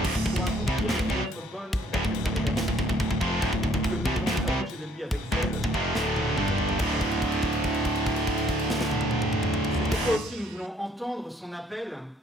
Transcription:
0.04 D1 D2 A2, kick, crash, china
0.15 D1 D2 A2, kick
0.25 D1 D2 A2, kick
0.36 D1 D2 A2, kick
0.47 D1 D2 A2, kick, china
0.67 C2 C3 G3, kick
0.78 D1 D2 A2, kick
0.88 D1 D2 A2, snare, china
0.99 D1 D2 A2, kick
1.09 C2 C3 G3, kick
1.31 china
1.73 kick, china
1.93 D1 D2 A2, kick
2.05 D1 D2 A2, kick
2.14 china
2.26 D1 D2 A2, kick
2.36 D1 D2 A2, kick
2.47 D1 D2 A2, kick
2.57 D1 D2 A2, snare, china
2.68 D1 D2 A2, kick
2.78 D1 D2 A2, kick
2.89 D1 D2 A2, kick
3.00 D1 D2 A2, kick, china
3.11 D1 D2 A2, kick
3.21 F1 F2 C3 F3, kick
3.42 D1 D2 A2, kick, china
3.53 D1 D2 A2, kick
3.63 D1 D2 A2, kick
3.74 D1 D2 A2, kick
3.83 D1 D2 A2, kick, china
4.05 C2 C3 G3, kick
4.16 D1 D2 A2, kick
4.26 D1 D2 A2, snare, china
4.37 D1 D2 A2, kick
4.47 C2 C3 G3, kick
4.69 china
5.11 kick, china
5.32 D1 D2 A2, kick
5.42 D1 D2 A2, kick
5.53 china
5.64 D1 D2 A2, kick
5.74 F1 F2 C3 F3, kick
5.95 D1 D2 A2 D3, snare
6.16 high tom
6.37 G1 G2 D3 G3, mid tom
6.48 mid tom
6.58 floor tom
6.69 floor tom
6.79 D1 D2 A2 D3, kick, crash
7.01 kick, crash
7.11 crash
7.22 kick, crash
7.32 crash
7.42 kick, crash
7.53 crash
7.64 kick, crash
7.74 crash
7.85 kick, crash
7.96 crash
8.06 kick, crash
8.16 crash
8.27 kick, crash
8.38 crash
8.49 kick, crash
8.59 crash
8.70 snare
8.81 snare
8.91 high tom
9.01 high tom
9.11 high tom
9.22 mid tom
9.33 mid tom
9.43 mid tom
9.54 mid tom
9.65 mid tom
9.74 floor tom
9.85 floor tom
9.90 D1 D2 A2 D3, kick, snare, crash

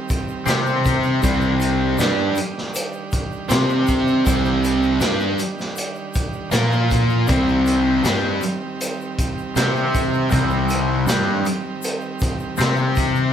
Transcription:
Already playing: D#3 G3 C4 G4
0.09 kick, closed hi-hat, shaker
0.28 shaker
0.46 C3 C4 G4 C5, snare, closed hi-hat, shaker
0.66 shaker
0.85 kick, closed hi-hat, shaker
1.03 shaker
1.23 C2 C3 G3 C4 D4, kick, closed hi-hat, shaker
1.42 shaker
1.60 closed hi-hat, shaker
1.98 G2 G3 D4 G4, snare, closed hi-hat, shaker
2.36 closed hi-hat, shaker
2.58 snare
2.74 closed hi-hat, shaker
2.93 shaker
3.12 kick, closed hi-hat, shaker
3.32 shaker
3.49 C3 C4 G4 C5, snare, closed hi-hat, shaker
3.69 shaker
3.87 kick, closed hi-hat, shaker
4.07 shaker
4.25 C2 C3 G3 C4, kick, closed hi-hat, shaker
4.45 shaker
4.64 closed hi-hat, shaker
4.83 shaker
5.00 G2 G3 D4 G4, snare, closed hi-hat, shaker
5.20 shaker
5.38 closed hi-hat, shaker
5.59 snare, shaker
5.76 closed hi-hat, shaker
5.95 shaker
6.14 kick, closed hi-hat, shaker
6.33 shaker
6.51 A#2 A#3 F4 A#4, snare, closed hi-hat, shaker
6.56 F3
6.72 shaker
6.91 kick, closed hi-hat, shaker
7.10 shaker
7.27 C2 C3 G3 C4 G4, kick, closed hi-hat, shaker
7.32 D#3 G3 C4
7.48 shaker
7.66 closed hi-hat, shaker
8.04 G2 G3 D4 G4, snare, closed hi-hat, shaker
8.42 closed hi-hat, shaker
8.81 closed hi-hat, shaker
9.01 shaker
9.19 kick, closed hi-hat, shaker
9.38 shaker
9.56 C3 C4 G4 C5, snare, closed hi-hat, shaker
9.76 shaker
9.95 kick, closed hi-hat, shaker
10.14 shaker
10.30 C2 C3 G3 C4, kick, closed hi-hat, shaker
10.50 shaker
10.69 closed hi-hat, shaker
11.06 G2 G3 D4 G4, snare, closed hi-hat, shaker
11.45 closed hi-hat, shaker
11.82 closed hi-hat, shaker
12.01 shaker
12.19 kick, closed hi-hat, shaker
12.39 shaker
12.57 C3 C4 G4 C5, closed hi-hat, shaker
12.61 snare
12.76 shaker
12.96 kick, closed hi-hat, shaker
13.15 shaker

